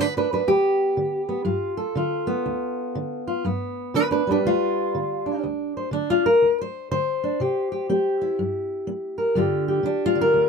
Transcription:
Already playing: D3 B3
0.01 B4
0.17 D4 B4
0.33 D4 B4
0.47 D2 G4
0.97 D3
1.29 B3
1.45 G2 F4
1.77 A4
1.95 D3 F4
2.27 B3
2.46 D2
2.95 D3
3.27 F4
3.45 G2 B3
3.94 D3 D4 B4
4.11 D4 B4
4.27 G3 D4
4.32 B4
4.45 D2 F4
4.95 D3
5.26 D4
5.44 D2
5.77 C5
5.91 D3 D4
6.10 F4
6.26 A#4
6.42 D2
6.61 C5
6.91 D3 C5
7.24 D4
7.40 C3 G4
7.72 G4
7.89 C4 G4
8.22 E4
8.39 G2
8.87 C4
9.18 A#4
9.35 G2 D3 F4 G4
9.68 G4
9.83 D3 D4
10.06 F4
10.15 D3
10.21 A#4
10.34 D2

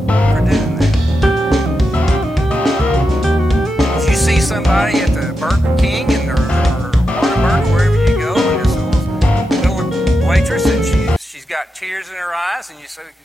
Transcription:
0.08 G#2 C4 F#4 A#4 C5 F5
0.22 G#1 D#3 F#3 A#3 C#4 A#4
0.31 D#4
0.37 A#1 F#4, muted conga
0.51 F#1, snare, muted conga, high conga
0.66 low conga
0.80 G#1, snare
0.93 D#2, kick, crash
1.08 F3 G3 A#3 C#4, closed hi-hat, muted conga
1.22 G4, kick, closed hi-hat, high conga
1.37 F3 G3 A#3 C#4, closed hi-hat
1.51 C#2, snare, high conga
1.66 D#4, low conga
1.79 F#4, kick, open hi-hat, high conga
1.93 D#2 C#4 F4 G4 F5, closed hi-hat
2.08 G4, kick, closed hi-hat, low conga
2.22 D#4, muted fingered electric bass stroke, closed hi-hat, muted conga
2.37 C#2 G4, kick, closed hi-hat
2.51 C#4 F4 G4 D#5, closed hi-hat, high conga
2.65 C#4 F4 G4 D#5, snare
2.79 C#2 C#4 F4 G4 A#4 F5, closed hi-hat, high conga
2.93 C2 F#4, closed hi-hat, low conga
3.07 C#2 F3 G3 A#3 D#4, snare, closed hi-hat
3.22 D#2 G4, closed hi-hat
3.39 F#4
3.51 G4, kick, closed hi-hat, high conga
3.65 A4, closed hi-hat
3.78 C#2 F3 G3 A#3 C#4 F4 G4 D#5, snare, high conga
3.94 A#4, closed hi-hat, low conga
4.07 F3 G3 A#3 C#4 G4, kick, open hi-hat, high conga
4.21 D#2, closed hi-hat
4.36 kick, closed hi-hat, low conga
4.45 D4
4.49 F3 G3 A#3 C4 D#4, muted fingered electric bass stroke
4.64 A#1 C#4 F4 G4 F5, kick, closed hi-hat
4.79 closed hi-hat, high conga
4.93 F3 G3 A#3 C#4, snare
5.07 kick, closed hi-hat, high conga
5.22 closed hi-hat, low conga
5.37 snare, closed hi-hat
5.50 D#2, kick, closed hi-hat
5.64 F3 G3 A#3 C4, muted conga
5.79 kick, closed hi-hat, high conga
5.92 F3 G3 A#3 C4, closed hi-hat
6.01 C#4
6.07 C#2, snare, muted conga, high conga
6.23 closed hi-hat, muted conga, low conga
6.37 kick, open hi-hat, high conga
6.50 D#2 C#4 F4 G4 F5, closed hi-hat
6.65 kick, closed hi-hat, low conga
6.79 muted fingered electric bass stroke, closed hi-hat, muted conga
6.93 A#1, kick, closed hi-hat
7.08 C#4 F4 G4 D#5, closed hi-hat, high conga
7.22 C#4 F4 G4 D#5, snare
7.36 A#1 C#4 F4 G4 F5, closed hi-hat, muted conga, high conga
7.50 F1, closed hi-hat, low conga
7.61 F3 A4, closed hi-hat
7.65 G1 G3 A#3 C#4, snare
7.78 G#1 G#4, closed hi-hat, muted conga
7.93 A#4, closed hi-hat, muted conga
8.07 kick, closed hi-hat, high conga
8.17 F#4
8.22 closed hi-hat
8.35 D#3 F#3 A#3 C4 F#4 A#4 D#5, snare, muted conga, high conga
8.49 muted fingered electric bass stroke, closed hi-hat, low conga
8.55 F#4
8.63 F#1 D#3 F#3 A#3 C4, kick, open hi-hat, high conga
8.74 D#4
8.79 closed hi-hat
8.92 kick, closed hi-hat, muted conga, low conga
9.06 D#3 F#3 A#3 D#4, muted fingered electric bass stroke, muted conga
9.21 G#1 C4 F#4 A#4 F5, kick, closed hi-hat
9.36 closed hi-hat, high conga
9.49 D#3 F#3 A#3 B3, snare
9.57 C4
9.64 kick, closed hi-hat, muted conga, high conga
9.77 F#4, closed hi-hat, low conga
9.91 A#4, snare, closed hi-hat
10.07 D#2, kick, closed hi-hat
10.21 F3 G3 A#3 C#4 C#5, closed hi-hat, muted conga
10.36 kick, closed hi-hat, high conga
10.50 F3 F#3 A#3 C#4 A#4, closed hi-hat
10.57 G3
10.65 C#2, snare, high conga
10.78 A4, low conga
10.93 kick, open hi-hat, high conga
11.08 D#2 C#4 F4 G4 A#4 F5, closed hi-hat

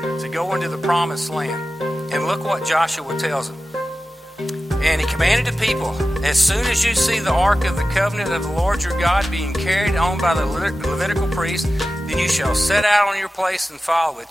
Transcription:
0.03 D#3 A#3 G4 C5
0.51 D#3 A#3 G4 C5
0.84 D#3 A#3 G4
1.32 D#3 A#3 G4
1.48 A#4
1.80 D#3 A#3 G4 C5
2.13 D#3 A#3 G4 C5
2.45 C5
2.61 A#4
3.09 D#3 A#3 G4 A#4
3.74 C5
4.38 D#3 A#3 G4
4.71 C2 D#3 G3 C4 D#4 G4, kick, shaker
4.87 shaker
5.03 A#4, cross-stick, closed hi-hat, shaker
5.19 A#1 D#3 C4 G4 C5, kick, shaker
5.36 shaker
5.51 shaker
5.67 C2 D#3 C4 G4 C5, cross-stick, closed hi-hat, shaker
5.84 shaker
6.00 D#3 C4 G4, kick, shaker
6.16 cross-stick, shaker
6.32 closed hi-hat, shaker
6.48 D#3 C4 G4, kick, shaker
6.65 A#4, cross-stick, clap, shaker
6.80 shaker
6.97 D#2 D#3 C4 G4 C5, closed hi-hat, shaker
7.13 cross-stick, shaker
7.29 C2 D#3 C4 G4 C5, kick, shaker
7.45 shaker
7.61 C5, cross-stick, closed hi-hat, shaker
7.77 A#1 A#4, kick, shaker
7.94 shaker
8.09 shaker
8.26 C2 D#3 C4 G4 A#4, closed hi-hat, shaker
8.42 shaker
8.58 kick, shaker
8.74 cross-stick, shaker
8.90 C5, closed hi-hat, shaker
9.06 kick, shaker
9.23 clap, shaker
9.38 shaker
9.55 D#2 D#3 C4 G4, cross-stick, closed hi-hat, shaker
9.71 shaker
9.87 D#2 D#3 A#3 G4, kick, shaker
10.03 shaker
10.19 A#4, cross-stick, closed hi-hat, shaker
10.35 D2 A#3 D#4 G4 C5, kick, shaker
10.52 shaker
10.67 shaker
10.84 D#2 D#3 A#3 G4 C5, cross-stick, closed hi-hat, shaker
11.00 shaker
11.16 D#3 A#3 G4, kick, shaker
11.32 cross-stick, shaker
11.48 closed hi-hat, shaker
11.64 D#3 A#3 G4, kick, shaker
11.81 A#4, cross-stick, clap, shaker
11.97 shaker
12.13 F2 D#3 A#3 G4 C5, closed hi-hat, shaker
12.29 cross-stick, shaker
12.45 D#2 A#3 D#4 G4 C5, kick, shaker
12.61 shaker
12.77 C5, cross-stick, closed hi-hat, shaker

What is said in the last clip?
to go into the promised land. And look what Joshua tells them. And he commanded the people, as soon as you see the ark of the covenant of the Lord your God being carried on by the Levitical priest, then you shall set out on your place and follow it.